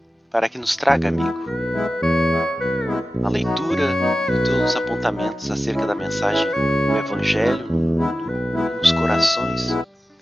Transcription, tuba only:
0.89 E2
1.46 B1
2.02 E2
2.58 C2
3.15 B1
3.71 F#2
4.28 B1
4.85 B1
5.43 C#2
5.99 G#1
6.56 C#2
7.13 G#1
7.69 E2
8.25 B1
8.83 E2
9.39 B1

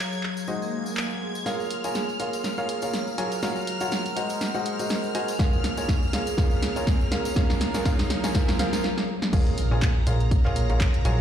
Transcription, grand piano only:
Already playing: F#3 F4 F#4 A#4 C#5 F5
0.48 G#3 D#4 F#4 G#4 C5 D#5
1.46 A#3 F4 G#4 A#4 C#5 F5
1.84 A#3 F4 G#4 A#4 C#5 G#5
2.20 A#3 F4 G#4 A#4 C#5 F5
2.58 A#3 F4 G#4 A#4 C#5 F5
2.83 A#3 F4 G#4 A#4 C#5 F5
3.18 F#3 F4 G#4 A#4 C#5 G#5
3.43 F#3 F4 F#4 A#4 C#5 F5
3.81 F#3 F4 F#4 A#4 C#5 F#5
4.16 G#3 F#4 G#4 C5 D#5 F#5
4.55 G#3 F#4 G#4 C5 D#5 F#5
4.79 G#3 F#4 G#4 C5 D#5 F#5
5.15 F#4 G#4 C5 D#5 G#5
5.39 A#3 F4 G#4 A#4 C#5 F5
5.78 A#3 F4 G#4 A#4 C#5 G#5
6.13 A#3 F4 G#4 A#4 C#5 F5
6.38 A#3 F4 G#4 A#4 C#5 F5
6.76 A#3 F4 G#4 A#4 C#5 G#5
7.12 A#3 F4 G#4 A#4 C#5 F5
7.36 A#3 F4 G#4 A#4 C#5 F5
7.75 A#3 F4 G#4 A#4 C#5 G#5
7.85 A#3 F4 G#4 A#4 C#5 F5
8.24 A#3 F4 G#4 A#4 C#5 G#5
8.35 A#3 F4 G#4 A#4 C5 F5
8.59 A#3 F4 G#4 A#4 C5 F5
9.33 A#3 F4 G#4 A#4 C#5 F5
9.71 A#3 F4 G#4 A#4 C#5 G#5
10.07 A#3 F4 G#4 A#4 C#5 F5
10.45 A#3 F4 G#4 A#4 C#5 F5
10.70 A#3 F4 G#4 A#4 C#5 F5
11.05 F#3 F4 G#4 A#4 C#5 G#5

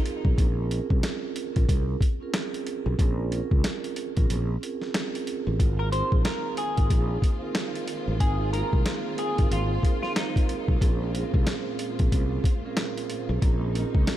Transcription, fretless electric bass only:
0.25 B1
0.38 A#1
0.90 C2
1.56 A#1
1.69 C2
2.86 B1
2.99 A#1
3.51 C#2
4.17 A#1
4.30 A#1
5.47 A1
5.60 G#1
6.12 A#1
6.78 G#1
6.90 A#1
8.07 A1
8.20 G#1
8.73 C2
9.39 G#1
9.51 G#1
10.68 B1
10.81 A#1
11.34 C2
12.00 A#1
12.12 C2
13.29 B1
13.42 A#1
13.95 C#2

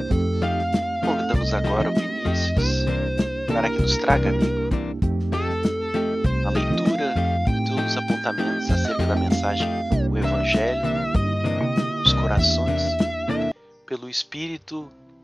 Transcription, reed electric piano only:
0.09 A3 C4 D#4 G4
1.02 A3 C4 D#4 A4
1.79 A3 C4 D#4 G4
2.56 A#3 D4 E4 G4
3.49 A#3 D4 E4 G4
4.25 A#3 D4 E4 G4
5.02 A3 C4 D#4 G4
5.94 A3 C4 D#4 G4
6.70 A3 C4 D#4 F4
7.47 A3 C4 D#4 G4
8.38 A3 C4 D#4 G4
9.15 A3 C4 D#4 G4
9.91 A#3 D4 E4 G4
10.83 D3 A#3 E4 G4
11.60 D3 A#3 E4 G4
12.37 A#3 D4 E4 G4
13.28 A#3 D4 E4 A4

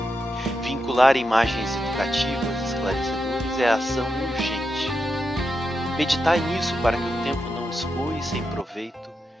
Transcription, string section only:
Already playing: A#4 F5 D6
1.43 C5 G5
5.37 G#4 F5 C6

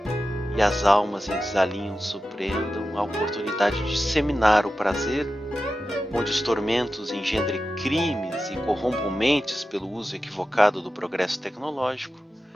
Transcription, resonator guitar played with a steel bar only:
0.09 G#4 B4
0.70 B4 D#5
1.31 D#5 F#5
1.94 E5
2.51 E4 G#4
3.13 G#4 B4
3.47 F#4 A#4
3.72 E4 G#4
4.94 G#4 B4
5.56 B4 D#5
5.89 A#4 C#5
6.16 G#4 B4
7.37 F#4 C#5
7.97 E5 G#5
8.32 D#5 F#5
8.92 C#5 E5

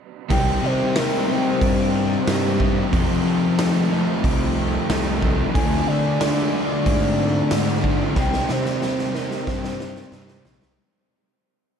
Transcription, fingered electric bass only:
0.31 C2
0.63 C3
1.62 G2
2.27 G2
2.93 F2
3.24 F3
4.24 C2
4.89 C2
5.55 D2
5.88 D3
6.87 G#2
7.52 G#2
8.16 C2
8.50 C3
9.48 G2
10.12 G2
10.46 A#1
10.63 C2

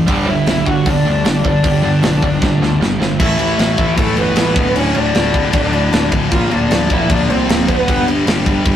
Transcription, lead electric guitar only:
0.27 E4 E5
0.67 F#4 F#5
0.87 D4 D5
1.45 D4 D5
3.20 E4 E5
3.98 A3 A4
4.18 B3 B4
4.75 C#4 C#5
4.96 D4 D5
6.32 F4 F5
6.52 D4 D5
6.92 E4 E5
7.10 D4 D5
7.30 C4 C5
7.68 B3 B4

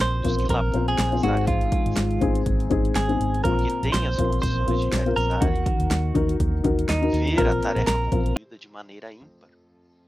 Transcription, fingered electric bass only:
0.00 A#1
0.25 A#1
0.49 A#1
0.74 A#1
0.98 A#1
1.23 G#1
1.86 G#1
1.97 G#1
2.22 G#1
2.46 G#1
2.71 G#1
2.95 G#1
3.20 G#1
3.45 A#1
3.83 A#1
3.94 A#1
4.19 A#1
4.43 A#1
4.68 A#1
4.92 A#1
5.16 A#1
5.42 D#2
5.80 D#2
5.90 D#2
6.15 D#2
6.40 D#2
6.64 D#2
6.88 D#2
7.13 D#2
7.38 A#1
7.76 A#1
7.87 A#1
8.12 A#1

